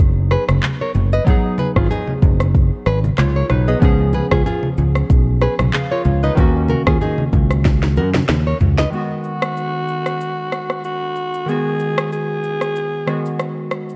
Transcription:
Already playing: synth keys F#3 B3 D#4 G#4
0.00 fingered electric bass F#1
0.31 nylon-string guitar G#4 B4, cross-stick, shaker
0.49 fingered electric bass F#1, cross-stick, high conga, shaker
0.63 clap, high conga, shaker
0.81 nylon-string guitar A#4 C#5
0.94 fingered electric bass F#1, high conga, low conga, shaker
1.13 nylon-string guitar B4 D#5, shaker
1.24 synth keys F#3 B3 D#4, kick, low conga, shaker
1.30 synth keys G#4
1.58 nylon-string guitar G#4 B4, high conga, shaker
1.76 fingered electric bass G#1, nylon-string guitar F4 G#4, kick, cross-stick, shaker
1.91 nylon-string guitar D#4 G#4, low conga, shaker
2.08 high conga
2.22 fingered electric bass F#1, kick, low conga, shaker
2.40 cross-stick, shaker
2.55 kick, shaker
2.86 fingered electric bass G#1, nylon-string guitar G#4 B4, cross-stick, shaker
3.04 high conga, shaker
3.18 fingered electric bass C#2, synth keys F4 C#5, cross-stick, clap, high conga, shaker
3.36 nylon-string guitar A#4 C#5
3.49 fingered electric bass B1, synth keys D#4 B4, cross-stick, high conga, low conga, shaker
3.68 synth keys B3 G#4, nylon-string guitar B4 D#5, shaker
3.79 fingered electric bass C#2, synth keys F3 B3 C#4, kick, low conga, shaker
3.85 synth keys G#4
4.13 nylon-string guitar G#4 B4, high conga, shaker
4.31 fingered electric bass C#2, nylon-string guitar F4 G#4, kick, cross-stick, shaker
4.46 nylon-string guitar F4 G#4, low conga, shaker
4.63 high conga
4.77 fingered electric bass C#2, low conga, shaker
4.95 cross-stick, shaker
5.10 fingered electric bass B1, kick, shaker
5.41 nylon-string guitar G#4 B4, cross-stick, shaker
5.59 fingered electric bass B1, cross-stick, high conga, shaker
5.73 synth keys G#4 F5, clap, high conga, shaker
5.91 synth keys F4 C#5, nylon-string guitar A#4 C#5
6.05 fingered electric bass C#2, high conga, low conga, shaker
6.23 synth keys D#4 B4, nylon-string guitar B4 D#5, shaker
6.35 fingered electric bass D#2, synth keys D#3 A#3 C#4, kick, low conga, shaker
6.40 synth keys F#4
6.68 nylon-string guitar F#4 A#4, high conga, shaker
6.87 fingered electric bass D#2, nylon-string guitar F4 G#4, kick, cross-stick, shaker
7.01 nylon-string guitar D#4 G#4, low conga, shaker
7.18 high conga
7.33 fingered electric bass C#2, kick, low conga, shaker
7.51 cross-stick, shaker
7.65 kick, snare, shaker
7.83 snare
7.96 fingered electric bass F#2, nylon-string guitar F#4 A#4, shaker
8.14 snare, high conga, shaker
8.29 fingered electric bass D#2, snare, high conga, shaker
8.47 nylon-string guitar A#4 C#5
8.60 fingered electric bass C#2, floor tom, high conga, low conga, shaker
8.78 nylon-string guitar B4 D#5, snare, shaker
8.90 synth keys D#3 G#3 B3, alto saxophone F#4, shaker
8.95 synth keys F#4
9.24 shaker
9.42 cross-stick, shaker
9.57 shaker
9.88 shaker
10.06 cross-stick, shaker
10.21 shaker
10.52 cross-stick, shaker
10.70 cross-stick, shaker
10.84 alto saxophone F#4, shaker
11.16 shaker
11.34 shaker
11.46 synth keys D#3 G#3 B3, alto saxophone G#4, shaker
11.51 synth keys F#4
11.79 shaker
11.98 cross-stick, shaker
12.12 alto saxophone G#4, shaker
12.43 shaker
12.61 cross-stick, shaker
12.76 shaker
13.06 synth keys D#3 G#3 B3 F#4, cross-stick, shaker
13.25 shaker
13.39 cross-stick, shaker
13.71 cross-stick, shaker
13.89 shaker

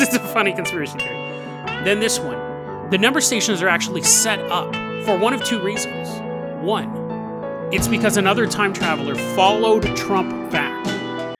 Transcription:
Already playing: upright piano G2 D3 B3, clean electric guitar E5
0.11 upright piano D3
0.28 upright piano D4
0.46 upright piano D3
0.62 upright piano G2, clean electric guitar D5
0.80 upright piano D3
0.96 upright piano B3, clean electric guitar C#5
1.13 upright piano D3
1.30 upright piano D4
1.46 upright piano D3
1.64 upright piano D2, clean electric guitar B4
1.80 upright piano D3
1.98 upright piano B3
2.15 upright piano D3
2.31 upright piano D4
2.49 upright piano D3
2.67 upright piano G2
2.76 clean electric guitar A4
2.83 upright piano D3
3.01 upright piano B3
3.18 upright piano D3
3.34 upright piano D4
3.51 upright piano D3
3.68 upright piano A2
3.86 upright piano E3
4.03 upright piano A3, clean electric guitar B4
4.20 upright piano E3
4.37 upright piano C#4
4.53 upright piano E3, clean electric guitar A4
4.70 upright piano A2, clean electric guitar A4
4.87 upright piano E3
5.05 upright piano A3, clean electric guitar A4
5.22 upright piano E3
5.40 upright piano C#4, clean electric guitar B4
5.57 upright piano E3
5.74 upright piano E2, clean electric guitar C#5
5.92 upright piano E3
6.08 upright piano A3
6.24 upright piano E3
6.42 upright piano C#4
6.59 upright piano E3
6.75 upright piano A2
6.92 upright piano E3
7.10 upright piano A3 A5
7.26 upright piano E3
7.43 upright piano C#4 C#5
7.60 upright piano E3
7.77 upright piano A#1 A#2, steel-string acoustic guitar A#2 D3 F3 A#3 D4 A#4, kick, crash
8.11 upright piano F3, ride
8.45 steel-string acoustic guitar F3 A#3 D4 A#4, upright piano D4, ride
8.79 steel-string acoustic guitar A#2 D3 F3 A#3 D4 A#4, upright piano F4, clean electric guitar A#4, snare, ride
9.14 upright piano D4, ride
9.18 clean electric guitar C5
9.47 steel-string acoustic guitar F3 A#3 D4 A#4, upright piano F4, ride
9.82 upright piano B1 B2, steel-string acoustic guitar B2 E3 B3 D4 G4, kick, ride
9.86 clean electric guitar D5
10.16 upright piano G3, ride
10.51 steel-string acoustic guitar E3 B3 D4 G4, upright piano B3, ride
10.55 clean electric guitar B4
10.84 steel-string acoustic guitar B2 E3 B3 D4 G4, upright piano D4, snare, ride
10.89 clean electric guitar B4
11.18 upright piano E4, ride

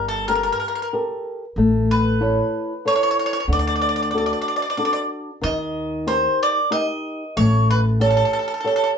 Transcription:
Already playing: upright bass G1, nylon-string guitar G3
0.08 mandolin A4
0.28 nylon-string guitar G4 A4 A#4, mandolin A#4
0.35 mandolin A#4
0.43 mandolin A#4
0.52 mandolin A#4
0.60 mandolin A#4
0.68 mandolin A#4
0.75 mandolin A#4
0.82 mandolin A#4
0.93 nylon-string guitar G4 A4 A#4
1.56 upright bass A1, nylon-string guitar A3
1.91 mandolin B4
2.21 nylon-string guitar E4 A4 C#5
2.85 nylon-string guitar E4 A4 C#5, mandolin C#5
2.96 mandolin C#5
3.03 mandolin C#5
3.11 mandolin C#5
3.19 mandolin C#5
3.26 mandolin C#5
3.33 mandolin C#5
3.40 mandolin C#5
3.48 upright bass D2, nylon-string guitar D3
3.53 mandolin D5
3.59 mandolin D5
3.67 mandolin D5
3.76 mandolin D5
3.81 mandolin D5
3.89 mandolin D5
3.96 mandolin D5
4.03 mandolin D5
4.11 nylon-string guitar D4 F#4 A4, mandolin D5
4.18 mandolin D5
4.26 mandolin D5
4.33 mandolin D5
4.42 mandolin D5
4.48 mandolin D5
4.56 mandolin D5
4.62 mandolin D5
4.70 mandolin D5
4.77 nylon-string guitar D4 F#4 A4, mandolin D5
4.85 mandolin D5
4.93 mandolin D5
5.41 upright bass D#2, nylon-string guitar D#3, mandolin D#5
6.07 nylon-string guitar D#4 G4 A#4, mandolin C5
6.43 mandolin D5
6.71 nylon-string guitar D#4 G4 A#4, mandolin D#5
7.37 upright bass A1, nylon-string guitar A3, mandolin C#5
7.71 mandolin B4
8.00 nylon-string guitar G4 A4 C#5, mandolin A4
8.10 mandolin A4
8.17 mandolin A4
8.25 mandolin A4
8.33 mandolin A4
8.39 mandolin A4
8.48 mandolin A4
8.54 mandolin A4
8.60 nylon-string guitar G4, mandolin A4
8.65 nylon-string guitar A4 C#5, mandolin A4
8.76 mandolin A4
8.84 mandolin A4

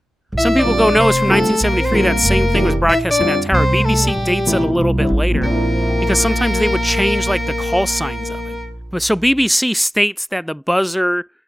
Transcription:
0.33 upright bass A#1
0.37 trombone E4, soprano saxophone E5
0.57 trombone D4, soprano saxophone D5
0.64 grand piano D3 G3 C4 F4
0.96 upright bass F1, trombone C4
1.00 soprano saxophone C5
1.28 grand piano D3 G3 C4 F4, trombone A3, soprano saxophone A4
1.49 muted upright bass stroke
1.60 upright bass A#1, trombone A#3, soprano saxophone A#4
1.80 trombone C4
1.85 soprano saxophone C5
1.92 grand piano D3 G3 C4 F4, trombone A#3, soprano saxophone A#4
2.23 upright bass F1
2.54 grand piano E3 A3 D4 G4
2.87 upright bass A#1, trombone E4, soprano saxophone E5
3.08 trombone D4, soprano saxophone D5
3.19 upright bass F2, grand piano D3 G3 C4 F4
3.51 upright bass C2, trombone C4, soprano saxophone C5
3.83 trombone A3, soprano saxophone A4
4.04 trombone G3
4.08 soprano saxophone G4
4.14 upright bass A#1
4.47 grand piano C3 F3 A#3 E4
4.77 upright bass C2
4.99 grand piano D3 G3 C4 E4
5.10 upright bass A1
5.31 grand piano A#2
5.35 grand piano F3
5.40 upright bass A#1, trombone A#3, grand piano C4, soprano saxophone A#4
5.45 grand piano D4
5.50 grand piano E4
5.56 grand piano A#4
5.73 grand piano C5
5.81 grand piano E5
5.89 grand piano G5
5.98 grand piano A#5
6.08 grand piano D6
6.19 grand piano F6
6.30 grand piano A6
6.44 grand piano C7

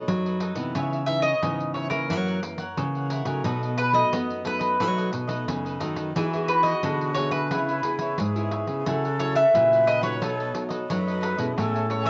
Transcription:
Already playing: cavaquinho A4 B4 D#5, mandolin C#5
0.07 nylon-string guitar F#2 F#3 A3 D#4, pandeiro
0.26 cavaquinho A4 B4 D#5, pandeiro
0.40 cavaquinho D#4 A4 B4 D#5, pandeiro
0.55 nylon-string guitar C3 E3 B3 D#4, cavaquinho A4 B4 D#5, pandeiro
0.75 nylon-string guitar C#3, cavaquinho E4 B4 C#5 E5, pandeiro
0.92 cavaquinho B4 C#5 E5, pandeiro
1.06 nylon-string guitar E3 B3 D#4, mandolin E5, muted cavaquinho stroke, pandeiro
1.22 cavaquinho B4 C#5, mandolin D#5, pandeiro
1.42 nylon-string guitar G#2 C#3 E3 B3 D#4, pandeiro
1.60 pandeiro
1.74 cavaquinho E4 B4 C#5 E5, mandolin C#5, pandeiro
1.90 nylon-string guitar E3 A#3 C#4, mandolin A#4, cavaquinho B4 C#5 E5, pandeiro
2.10 nylon-string guitar F#2 F#3, cavaquinho E4 A#4 C#5 F#5, pandeiro
2.28 cavaquinho A#4 C#5 F#5, pandeiro
2.42 nylon-string guitar E3 A#3 C#4, muted cavaquinho stroke, pandeiro
2.58 cavaquinho A#4 C#5 F#5, pandeiro
2.77 nylon-string guitar C#3 E3 A#3 C#4, pandeiro
2.95 cavaquinho A#4 C#5 F#5, pandeiro
3.10 cavaquinho E4 A#4 C#5 F#5, pandeiro
3.26 nylon-string guitar C#3 F#3 A3 D#4, cavaquinho A#4 C#5 F#5, pandeiro
3.44 nylon-string guitar B2, cavaquinho D#4 A4 B4 D#5, pandeiro
3.63 cavaquinho A4 B4 D#5, pandeiro
3.78 mandolin B4, muted cavaquinho stroke, pandeiro
3.93 nylon-string guitar F#3 A3 D#4, cavaquinho A4 B4 D#5, mandolin D#5, pandeiro
4.13 nylon-string guitar F#2 B3, pandeiro
4.30 pandeiro
4.44 nylon-string guitar F#3 A3 D#4, cavaquinho D#4 A4 B4 D#5, mandolin B4, pandeiro
4.59 cavaquinho A4 B4 D#5, pandeiro
4.80 nylon-string guitar B2 F#3 A3 D#4, cavaquinho D#4 A4 B4 D#5, pandeiro
4.97 cavaquinho A4 B4 D#5, pandeiro
5.12 nylon-string guitar B2, muted cavaquinho stroke, pandeiro
5.28 nylon-string guitar F#3 A3 D#4, cavaquinho A4 B4 D#5, pandeiro
5.47 nylon-string guitar F#2 C#3, pandeiro
5.65 cavaquinho A4 B4 D#5, pandeiro
5.80 nylon-string guitar D#3 F#3 A3 D#4, cavaquinho D#4 A4 B4 D#5, pandeiro
5.95 cavaquinho A4 B4 D#5, pandeiro
6.15 nylon-string guitar E3 B3 D#4 G#4, cavaquinho D#4 G#4 B4 E5, flute F#4, pandeiro
6.33 nylon-string guitar B3 D#4 G#4, cavaquinho G#4 B4 E5, pandeiro
6.48 mandolin B4, muted cavaquinho stroke, pandeiro
6.63 cavaquinho G#4 B4, mandolin D#5, pandeiro
6.83 nylon-string guitar B2 D3 B3 D#4 G#4, pandeiro
7.01 pandeiro
7.14 nylon-string guitar B3 D#4 G#4, cavaquinho D#4 G#4 B4 E5, mandolin C#5, pandeiro
7.31 cavaquinho G#4 B4 E5, mandolin B4, pandeiro
7.51 nylon-string guitar C#3 B3 E4 G#4, flute E4, cavaquinho E4 B4 C#5 E5, pandeiro
7.68 cavaquinho B4 C#5 E5, pandeiro
7.83 nylon-string guitar B3 E4 G#4, muted cavaquinho stroke, pandeiro
7.99 cavaquinho B4 C#5 E5, pandeiro
8.18 nylon-string guitar G#2, flute G#4, pandeiro
8.35 nylon-string guitar B3 E4 G#4, cavaquinho B4 C#5 E5, pandeiro
8.51 cavaquinho E4 B4 C#5 E5, pandeiro
8.66 nylon-string guitar C#3, cavaquinho B4 C#5 E5, pandeiro
8.86 nylon-string guitar C#3 F#3 A3 E4, cavaquinho E4 A4 C#5 F#5, flute A4, pandeiro
9.04 cavaquinho A4 C#5 F#5, pandeiro
9.19 nylon-string guitar F#3 A3 E4, mandolin C#5, pandeiro
9.35 cavaquinho A4 C#5 F#5, mandolin E5, pandeiro
9.54 nylon-string guitar A#2 C#3 F#3 A3 E4, flute B4, pandeiro
9.73 pandeiro
9.86 cavaquinho E4 A4 C#5 F#5, mandolin D#5, pandeiro
10.02 nylon-string guitar F#3 A3 D#4, cavaquinho A4 C#5 F#5, mandolin C#5, pandeiro
10.22 nylon-string guitar B2, cavaquinho D#4 A4 B4 D#5, flute A4, pandeiro
10.40 cavaquinho A4 B4 D#5, pandeiro
10.54 nylon-string guitar F#3 A3 D#4, muted cavaquinho stroke, pandeiro
10.69 cavaquinho A4 B4 D#5, pandeiro
10.89 nylon-string guitar F#2 F#3 A3 D#4, flute B4, pandeiro
11.07 cavaquinho A4 B4 D#5, pandeiro
11.21 cavaquinho D#4 A4 B4 D#5, pandeiro
11.37 nylon-string guitar B2 G#3 C#4 E4, cavaquinho A4 B4 D#5, pandeiro
11.56 nylon-string guitar A2, cavaquinho A4 C#5 E5 G#5, flute A4, pandeiro
11.74 cavaquinho C#5 E5 G#5, pandeiro
11.90 nylon-string guitar G#3 C#4 E4, mandolin C#5, pandeiro
12.03 cavaquinho C#5 E5 G#5, mandolin E5, pandeiro

